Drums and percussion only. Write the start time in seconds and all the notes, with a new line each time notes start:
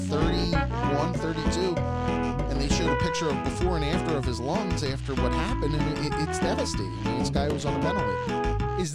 0.21 high conga, low conga, low timbale, short guiro
0.37 short guiro
0.53 cowbell, high conga, long guiro
0.84 high conga, short guiro
0.99 short guiro
1.14 cowbell, high conga, low conga, long guiro
1.45 high conga, low timbale, short guiro
1.61 short guiro
1.76 cowbell, high conga, long guiro
2.08 high conga, short guiro
2.23 short guiro
2.39 cowbell, high conga, low conga, long guiro
2.55 high timbale
2.70 high conga, low timbale, short guiro
2.85 low timbale, short guiro
3.00 high conga, high timbale, long guiro
3.30 high conga, high timbale, short guiro
3.46 high timbale, short guiro
3.61 high conga, high timbale, long guiro
3.93 high conga, high timbale, low timbale, short guiro
4.09 high timbale, short guiro
4.23 high conga, high timbale, long guiro
4.54 high conga, high timbale, short guiro
4.70 high timbale, short guiro
4.86 high conga, high timbale, long guiro
5.17 high conga, high timbale, short guiro
5.33 high timbale, short guiro
5.49 high conga, high timbale, long guiro
5.80 high conga, high timbale, short guiro
5.96 high timbale, short guiro
6.12 high conga, high timbale, long guiro
6.42 high conga, high timbale, short guiro
6.58 high timbale, short guiro
6.73 high conga, high timbale, long guiro
7.04 high conga, high timbale, short guiro
7.20 high conga, high timbale, short guiro
7.35 high conga, low timbale, long guiro
7.50 low conga, low timbale
7.66 low timbale, short guiro
7.82 low conga, low timbale, short guiro
7.96 high conga, high timbale, long guiro
8.27 high conga, high timbale, short guiro
8.44 high timbale, short guiro
8.59 high conga, high timbale, long guiro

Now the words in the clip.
31, 32 and they showed a picture of before and after of his lungs after what happened, and it, it's devastating. I mean, this guy was on a ventilator. Is